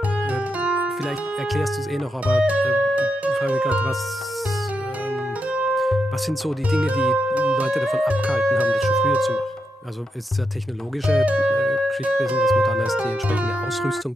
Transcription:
0.03 ney G#4, bouzouki G#4, darbuka dum
0.29 bouzouki G4, ney G4
0.41 darbuka ka
0.46 bouzouki G4
0.53 bouzouki F4, ney F4, darbuka ka
0.77 darbuka tek
1.03 bouzouki G#4, ney G#4
1.09 ney G4
1.17 ney G#4, bouzouki G#4
1.26 darbuka tek
1.51 darbuka dum
1.75 darbuka ka
2.00 darbuka tek
2.12 darbuka ka
2.23 bouzouki D#5, ney D#5, darbuka dum
2.49 ney C#5, bouzouki C#5, darbuka ka
2.62 darbuka ka
2.75 darbuka ka
2.98 bouzouki D#5, darbuka tek
3.22 ney C#5, bouzouki C#5
3.46 ney C5, bouzouki C5, darbuka tek
3.70 ney A#4, bouzouki A#4, darbuka dum
3.97 darbuka ka
4.21 darbuka tek
4.34 darbuka ka
4.45 ney G#4, bouzouki G#4, darbuka dum
4.68 ney G4, bouzouki G4
4.81 darbuka ka
4.93 ney G#4, bouzouki G#4, darbuka ka
5.18 darbuka tek
5.36 bouzouki A#4
5.42 bouzouki C5, ney C5, darbuka ka
5.67 darbuka tek
5.91 darbuka dum
6.17 darbuka tek
6.29 darbuka ka
6.41 darbuka tek
6.53 darbuka ka
6.64 bouzouki A#4, ney A#4, darbuka dum
6.87 ney C5, bouzouki C5, darbuka ka
7.01 darbuka ka
7.13 darbuka ka
7.37 bouzouki C5, darbuka tek
7.60 bouzouki C#5, ney C#5
7.86 ney D#5, darbuka tek
8.10 ney C#5, bouzouki C#5, darbuka dum
8.16 ney C5
8.23 bouzouki C#5, ney C#5
8.35 darbuka ka
8.59 bouzouki C#5, darbuka tek
8.72 darbuka ka
8.82 bouzouki C5, ney C5, darbuka dum
9.09 darbuka ka
9.15 bouzouki C#5
9.21 darbuka ka
9.33 darbuka ka
9.57 darbuka tek
10.07 darbuka tek
10.31 darbuka dum
10.56 darbuka ka
10.80 darbuka tek
10.92 darbuka ka
11.04 bouzouki D#5, ney D#5, darbuka dum
11.28 bouzouki C#5, ney C#5, darbuka ka
11.40 darbuka ka
11.52 darbuka ka
11.78 darbuka tek
12.02 ney C#5, bouzouki C#5
12.26 ney C5, bouzouki C5, darbuka tek
12.50 darbuka dum
12.74 darbuka ka
12.86 bouzouki A#4, ney A#4
12.99 bouzouki G4, ney G4, darbuka tek
13.11 darbuka ka
13.23 bouzouki F4, ney F4, darbuka dum
13.29 bouzouki D#4
13.37 bouzouki F4
13.61 darbuka ka
13.72 darbuka ka
13.97 darbuka tek

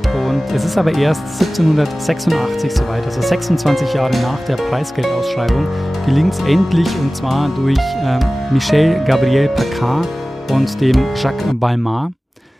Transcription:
0.04 grand piano C2, electric slide guitar C5, kick, ride
0.49 grand piano G#2, ride
0.94 grand piano C3, ride
1.39 grand piano G#3, snare, ride
1.85 grand piano C3, ride
2.30 grand piano G#2, electric slide guitar A#4, ride
2.76 grand piano A#1 A#2, kick, ride
3.22 grand piano F3, electric slide guitar C#5, ride
3.66 grand piano C#4, electric slide guitar C5, ride
4.13 grand piano F4, snare, ride
4.58 grand piano C#4, electric slide guitar A#4, ride
5.03 grand piano F3, electric slide guitar C#5, ride
5.48 grand piano F#1 F#2, electric slide guitar A#4, kick, ride
5.94 grand piano C#3, ride
6.39 grand piano F#3, ride
6.85 grand piano A#3, snare, ride
7.30 grand piano F#3, ride
7.75 grand piano C#3, electric slide guitar F5, kick, ride
8.21 grand piano C#2, kick, ride
8.67 grand piano G#2, electric slide guitar D#5, ride
9.11 grand piano C#3, electric slide guitar C#5, ride
9.57 grand piano F3, electric slide guitar A#4, snare, ride
10.03 grand piano C#3, ride
10.48 grand piano G#2, ride
10.94 grand piano C2, electric slide guitar G#4, kick, ride
11.39 grand piano G#2, ride

